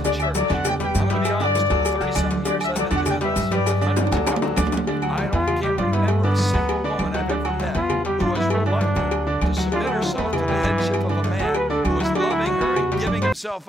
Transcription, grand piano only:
\new Staff \with { instrumentName = "Grand piano" } { \time 4/4 \key d \major \tempo 4 = 198 <d d' d''>4 <fis fis' a'>8 <d d' d''>4 <g g' b'>4 <g g' b'>8~ | <g g' b'>8 <d d' d''>4 <fis fis' a'>4 <fis fis' a'>8 <d d' d''>4 | <d d' d''>4 <fis fis' a'>8 <d d' d''>4 <g g' b'>4 <g g' b'>8~ | <g g' b'>8 <d d' d''>4 <fis fis' a'>4 <fis fis' a'>8 <d d' d''>4 |
<d d' d''>8 <fis fis' fis''>4 <b b' b''>4 <g g' g''>8 <d' d'' d'''>8 <b b' b''>8~ | <b b' b''>8 <d d' d''>4 <fis fis' fis''>4 <d d' d''>4 <fis fis' fis''>8 | <d d' d''>8 <fis fis' fis''>4 <b b' b''>4 <g g' g''>8 <d' d'' d'''>8 <b b' b''>8~ | <b b' b''>8 <d d' d''>4 <fis fis' fis''>4 <d d' d''>4 <fis fis' fis''>8 |
<d d' d''>8 <fis fis' fis''>4 <b b' b''>4 <g g' g''>8 <d' d'' d'''>8 <b b' b''>8~ | <b b' b''>8 <d d' d''>4 <fis fis' fis''>4 <d d' d''>4 <fis fis' fis''>8 | <d d' d''>8 <fis fis' fis''>4 <b b' b''>4 <g g' g''>8 <d' d'' d'''>8 <b b' b''>8 | }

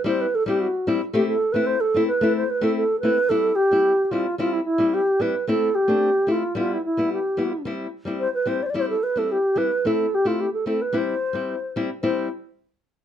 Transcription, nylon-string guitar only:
\new Staff \with { instrumentName = "Nylon-string guitar" } { \time 2/4 \key a \minor \tempo 4 = 110 <g c' e'>8 r16 <g c' e'>16 r8 <g c' e'>16 r16 | <a c' e'>8 r16 <a c' e'>16 r8 <a c' e'>16 r16 | <a c' e'>8 r16 <a c' e'>16 r8 <a c' e'>16 r16 | \key c \major <g c' e'>8 r16 <g c' e'>16 r8 <g c' e'>16 r16 |
<g c' e'>8 r16 <g c' e'>16 r8 <g c' e'>16 r16 | <a c' e'>8 r16 <a c' d'>16 r8 <a c' e'>16 r16 | <g b e'>8 r16 <g b e'>16 r8 <g b e'>16 r16 | <g c' e'>8 r16 <g c' e'>16 r8 <g c' e'>16 r16 |
<g c' e'>8 r16 <g c' e'>16 r8 <g c' e'>16 r16 | <a c' e'>8 r16 <a c' e'>16 r8 <a c' e'>16 r16 | <g c' e'>8 r16 <g c' e'>16 r8 <g c' e'>16 r16 | <g c' e'>8 r4. | }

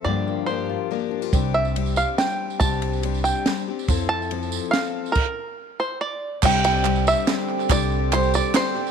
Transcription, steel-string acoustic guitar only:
\new Staff \with { instrumentName = "Steel-string acoustic guitar" } { \time 3/4 \key c \mixolydian \tempo 4 = 141 << { r8 bes8 bes'8 f'8 bes'8 d'16 f'16 | r2. | r2. | r2. |
r2. | r2. | r2. | } \\ { <g, f>2. | r2. | r2. | r2. |
r2. | r2. | r2. | } >> }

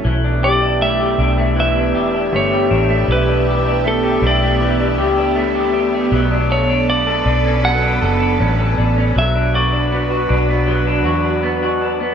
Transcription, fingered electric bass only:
\new Staff \with { instrumentName = "Fingered electric bass" } { \clef bass \time 4/4 \key a \mixolydian \tempo 4 = 79 b,,4. b,,4 e,,8 g,,8 a,,8 | b,,4. b,,4 cis,4. | b,,4. b,,4 fis,,8 a,,8 a,,8 | b,,4. b,,4 e,4. | }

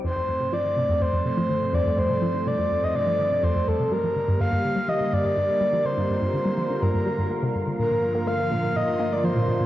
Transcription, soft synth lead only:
\new Staff \with { instrumentName = "Soft synth lead" } { \time 4/4 \key f \mixolydian \tempo 4 = 124 c''4 d''4 c''8 c''4 d''8 | c''4 d''8. ees''16 d''4 c''8 a'8 | bes'4 f''4 ees''8 d''4. | c''2 bes'4 r4 |
bes'4 f''4 ees''8. d''16 c''4 | }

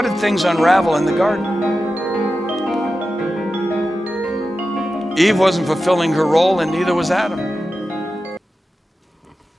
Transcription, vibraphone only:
\new Staff \with { instrumentName = "Vibraphone" } { \time 6/4 \key des \lydian \tempo 4 = 172 c'8 r8 ees'8 c'8 r8 f'8 aes'8 r8 f'8 aes'8 r8 bes'8 | c'8 r8 ees'8 c'8 r8 f'8 aes'8 r8 f'8 aes'8 r8 bes'8 | c'8 r8 des'8 c'8 r8 ees'8 aes'8 r8 ees'8 aes'8 r8 c''8 | c'8 r8 des'8 c'8 r8 ees'8 aes'8 r8 ees'8 aes'8 r8 c''8 | }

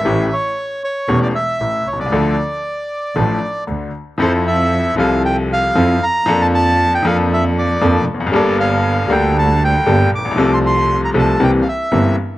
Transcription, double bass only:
\new Staff \with { instrumentName = "Double bass" } { \clef bass \time 4/4 \key d \minor \tempo 4 = 116 a,,8 r4. e,,8 r8 a,,8 c,8 | d,8 r4. a,,8 r8 d,8 r8 | \key f \major f,4. c,4. f,8 r8 | f,4. f,4. f,8 f,,8 |
g,,4. d,4. g,,8 bes,,8 | c,4. c,8 c,8 r8 g,,8 r8 | }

